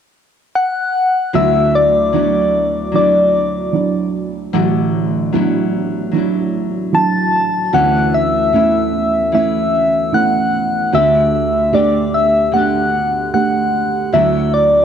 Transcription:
0.55 1.30 F#5 medium
1.33 4.50 D2 soft
1.33 2.13 D3 medium
1.33 2.11 F#3 medium
1.33 2.13 A3 medium
1.33 2.14 D4 medium
1.33 2.15 E4 medium
1.33 1.77 E5 medium
1.75 2.94 D5 medium
2.13 2.91 F#3 soft
2.13 2.94 A3 soft
2.13 2.91 D4 soft
2.13 2.94 D4 soft
2.13 2.91 E4 soft
2.13 2.95 E4 soft
2.92 4.52 F#3 soft
2.92 3.71 F#3 soft
2.92 4.54 A3 soft
2.92 3.71 D4 soft
2.92 3.72 E4 soft
2.92 4.11 D5 medium
2.97 4.53 D4 soft
2.97 4.55 E4 soft
3.73 4.51 F#3 soft
3.73 4.51 D4 soft
3.73 4.51 E4 soft
4.53 7.70 A1 medium
4.53 5.33 D3 medium
4.53 5.31 F#3 medium
4.53 5.33 A3 medium
4.53 5.33 D4 medium
4.53 5.35 E4 medium
5.33 6.10 F#3 soft
5.33 6.11 F#3 soft
5.33 6.14 A3 medium
5.33 6.11 D4 soft
5.33 6.14 D4 medium
5.33 6.11 E4 soft
5.33 6.15 E4 medium
6.12 7.73 F#3 soft
6.12 6.91 F#3 soft
6.12 7.74 A3 soft
6.12 6.91 D4 soft
6.12 6.91 E4 soft
6.16 7.74 D4 soft
6.16 7.74 E4 soft
6.93 7.71 F#3 soft
6.93 7.71 D4 soft
6.93 7.71 E4 soft
6.93 7.76 A5 loud
7.73 10.89 D2 medium
7.73 8.56 D3 medium
7.73 8.51 E3 medium
7.73 8.53 A3 medium
7.73 8.53 C#4 medium
7.73 8.54 E4 medium
7.73 8.16 F#5 medium
8.14 9.34 E5 loud
8.53 9.31 E3 soft
8.53 9.31 A3 soft
8.53 9.34 A3 soft
8.53 9.31 C#4 soft
8.53 9.34 C#4 soft
8.53 9.31 E4 soft
8.53 9.35 E4 medium
9.32 10.92 E3 soft
9.32 10.11 A3 soft
9.32 10.93 A3 soft
9.32 10.11 C#4 soft
9.32 10.11 E4 soft
9.32 10.16 E5 medium
9.37 10.94 C#4 soft
9.37 10.94 E4 soft
10.12 10.90 A3 soft
10.12 10.91 C#4 soft
10.12 10.91 E4 soft
10.12 10.96 F#5 medium
10.93 14.09 D2 medium
10.93 11.72 D3 medium
10.93 11.74 A3 medium
10.93 11.75 D4 medium
10.93 11.74 G4 medium
10.93 11.76 E5 medium
11.72 12.51 D3 soft
11.72 12.50 A3 soft
11.72 12.54 A3 soft
11.72 12.51 D4 soft
11.72 12.56 D4 soft
11.72 12.51 G4 soft
11.72 12.55 G4 medium
11.72 12.16 D5 medium
12.14 12.53 E5 medium
12.52 14.13 D3 soft
12.52 13.31 A3 soft
12.52 14.13 A3 soft
12.52 13.31 D4 soft
12.52 13.31 G4 soft
12.52 13.30 F#5 medium
12.56 14.14 D4 soft
12.56 14.14 G4 soft
13.33 14.11 A3 soft
13.33 14.11 D4 soft
13.33 14.12 G4 soft
13.33 14.10 F#5 medium
14.13 14.84 D2 soft
14.13 14.84 D3 medium
14.13 14.84 F#3 medium
14.13 14.84 A3 medium
14.13 14.84 D4 medium
14.13 14.84 E4 medium
14.13 14.55 E5 medium
14.54 14.84 D5 medium

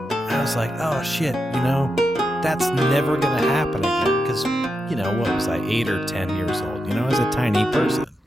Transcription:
0.00 0.31 F3 soft
0.00 0.28 C4 soft
0.00 0.28 D#4 soft
0.00 0.10 B4 medium
0.10 0.30 A2 medium
0.10 0.30 A4 medium
0.30 1.54 A#2 medium
0.30 0.91 F3 soft
0.30 2.77 G#3 soft
0.30 1.33 C#4 medium
0.30 1.53 G#4 soft
0.92 2.15 F3 medium
1.34 2.75 C#4 soft
1.54 2.77 F2 medium
1.54 1.95 G#4 soft
1.98 2.16 A#4 medium
2.15 2.77 F3 medium
2.15 2.59 G#4 medium
2.60 2.79 F#4 medium
2.77 4.63 D#3 medium
2.77 3.38 A#3 medium
2.77 4.45 C4 soft
2.81 3.21 G4 medium
3.22 3.41 G#4 loud
3.39 5.26 A#3 medium
3.39 3.83 G4 medium
3.83 4.02 F4 medium
4.01 5.25 A#2 medium
4.05 4.45 G4 medium
4.45 4.64 C4 medium
4.64 5.04 F3 medium
5.04 5.25 G3 medium
5.25 6.47 G#2 medium
5.25 5.85 D#3 medium
5.25 6.90 C4 medium
5.25 6.29 D#4 medium
5.25 6.47 F#4 soft
5.87 7.09 D#3 medium
6.29 7.70 D#4 soft
6.48 7.70 G#2 medium
6.48 7.10 F#4 soft
6.91 7.70 C4 soft
7.11 7.72 D#3 medium
7.11 7.53 G#4 medium
7.55 8.04 F#4 medium
7.73 8.04 C3 medium
7.73 8.04 D#3 soft
7.73 8.04 A#3 soft
7.73 8.04 D#4 medium

